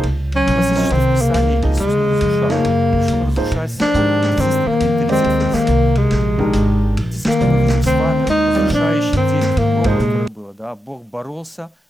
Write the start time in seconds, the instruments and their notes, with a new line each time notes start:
0.03 upright bass C#2, ride
0.32 bass clarinet F#3, tenor saxophone C#4, ride
0.47 upright bass A#1, hi-hat pedal, ride
0.75 grand piano F#3 C4 F4 A#4 D#5, ride
0.90 upright bass C2, bass clarinet D#3, tenor saxophone C4, ride
1.20 bass clarinet C#3, tenor saxophone A#3
1.34 upright bass C#2, hi-hat pedal, ride
1.62 grand piano F3 A#3 D#4 G#4 D#5, kick, ride
1.77 upright bass D#2, bass clarinet C#3, tenor saxophone G#3, ride
2.21 upright bass F2, hi-hat pedal, ride
2.49 bass clarinet C#3, grand piano F3 A#3 D#4 G#4 C#5, tenor saxophone A#3, snare, ride
2.65 upright bass F#2, ride
2.93 kick
3.08 upright bass D#2, hi-hat pedal, ride
3.22 upright bass C#2
3.36 upright bass G#1, grand piano F3 A#3 D#4 G#4 C5, ride
3.51 upright bass A#2, ride
3.79 bass clarinet F3, tenor saxophone D4, muted upright bass stroke, snare, ride
3.94 upright bass G#2, grand piano D#3 G#3 D4 G4 A#4, hi-hat pedal
4.22 snare, ride
4.37 upright bass G2, bass clarinet D#3, tenor saxophone C4, ride
4.66 bass clarinet D#3, tenor saxophone A#3, muted upright bass stroke
4.80 upright bass F2, hi-hat pedal, ride
5.09 bass clarinet D#3, grand piano G#3 G4 C5 D5 D#5, tenor saxophone C4, ride
5.24 upright bass D#2, ride
5.39 snare
5.52 bass clarinet D#3, tenor saxophone A#3, muted upright bass stroke, snare
5.67 upright bass C2, hi-hat pedal, ride
5.95 bass clarinet C3, tenor saxophone G#3, ride
6.11 upright bass A#1, snare, ride
6.38 grand piano D#3 G#3 D4 G4 A#4, kick
6.53 upright bass G#1, hi-hat pedal, ride
6.97 upright bass A#1, ride
7.25 bass clarinet D#3, tenor saxophone A#3, muted upright bass stroke, snare, ride
7.40 upright bass C2, grand piano G3 C4 F4 A#4 D5, hi-hat pedal
7.68 snare, ride
7.83 upright bass D2, bass clarinet D#3, tenor saxophone C4, ride
8.26 upright bass D#2, bass clarinet G#3, tenor saxophone D#4, hi-hat pedal, ride
8.55 grand piano G3 C4 F4 A#4 D5, ride
8.70 upright bass A#2, bass clarinet F3, ride
8.74 tenor saxophone D4
9.13 upright bass G2, bass clarinet D#3, hi-hat pedal, ride
9.17 tenor saxophone C4
9.41 snare, ride
9.56 upright bass G#2, bass clarinet D#3, tenor saxophone A#3, ride
9.84 bass clarinet C3, grand piano F3 A#3 D#4 G#4 C5, tenor saxophone G#3, kick, ride
9.99 upright bass A#2, hi-hat pedal